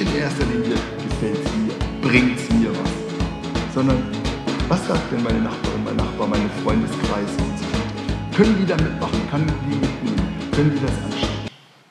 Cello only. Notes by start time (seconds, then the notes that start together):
0.06 E3
0.29 E3
0.41 A2
0.63 A2
0.76 A2
0.98 C#3
1.11 C#3
1.33 D3
1.46 F#3
1.68 A3
1.81 A2
2.03 A2
2.16 C#3
2.38 C#3
2.51 C#3
2.72 C#3
2.85 E3
3.07 E3
3.20 E2
3.42 E2
3.55 E2
3.77 G#2
3.90 G#2
4.12 A2
4.25 C#3
4.47 C#3
4.60 B2
4.81 B2
4.95 D#3
5.16 D#3
5.30 D#3
5.51 D#3
5.64 G#2
5.86 G#2
5.99 A2
6.21 A2
6.34 A2
6.56 C#3
6.69 C#3
6.91 D3
7.03 F#3
7.26 D2
7.39 E2
7.61 E2
7.74 G#2
7.96 G#2
8.09 G#2
8.31 G#2
8.44 B2
8.66 B2
8.79 E2
9.00 E2
9.13 E2
9.35 G#2
9.48 G#2
9.71 A2
9.83 C#3
10.06 E3
10.18 E2
10.40 E2
10.53 G#2
10.75 G#2
10.88 G#2
11.11 G#2
11.23 G#2